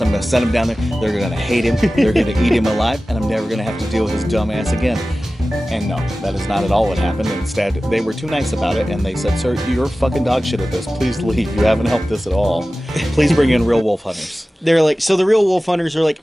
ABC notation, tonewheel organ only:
X:1
M:4/4
L:1/16
Q:"Swing 16ths" 1/4=104
K:Ddor
V:1 name="Tonewheel organ"
z6 b g g e2 d d e c2 | z16 | z6 d f g4 a4 | z16 |
z16 | z16 |]
V:2 name="Tonewheel organ"
[G,B,D]2 z4 [G,B,D]2 z3 [G,B,D]2 z3 | [F,CE]2 z4 [F,CE]2 z3 [F,CE]2 z3 | [G,B,D]2 z4 [G,B,D]2 z3 [G,B,E]2 z3 | [F,CE]2 z4 [F,CE]2 z3 [F,CE]2 z3 |
[G,B,D]2 z4 [G,B,D]2 z3 [G,B,D]2 z3 | [F,CE]2 z4 [F,CE]2 z3 [F,CE]2 z3 |]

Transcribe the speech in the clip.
I'm gonna send him down there. They're gonna hate him. They're gonna eat him alive, and I'm never gonna have to deal with his dumb ass again." And no, that is not at all what happened. Instead, they were too nice about it, and they said, "Sir, you're fucking dog shit at this. Please leave. You haven't helped us at all. Please bring in real wolf hunters." they're like so the real wolf hunters are like